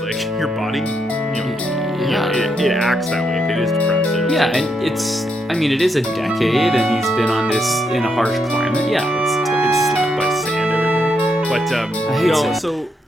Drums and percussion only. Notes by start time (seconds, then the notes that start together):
0.12 tambourine
0.86 tambourine
1.10 tambourine
1.35 tambourine
1.59 tambourine
2.33 tambourine
2.57 tambourine
2.81 tambourine
3.06 tambourine
3.80 tambourine
4.04 tambourine
4.29 tambourine
4.54 tambourine
5.29 tambourine
5.54 tambourine
5.79 tambourine
6.04 tambourine
6.78 tambourine
7.03 tambourine
7.27 tambourine
7.52 tambourine
8.25 tambourine
8.50 tambourine
8.74 tambourine
8.99 tambourine
9.72 tambourine
9.96 tambourine
10.21 tambourine
10.45 tambourine
11.19 tambourine
11.45 tambourine
11.69 tambourine
11.94 tambourine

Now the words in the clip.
Like your body, you know, you know, yeah. it, it acts that way. If it is depressed, it'll yeah change, and you know, it's i mean it is a decade and he's been on this in a harsh climate yeah it's t- gets slapped by sand every day. But um, I hate no, sand. so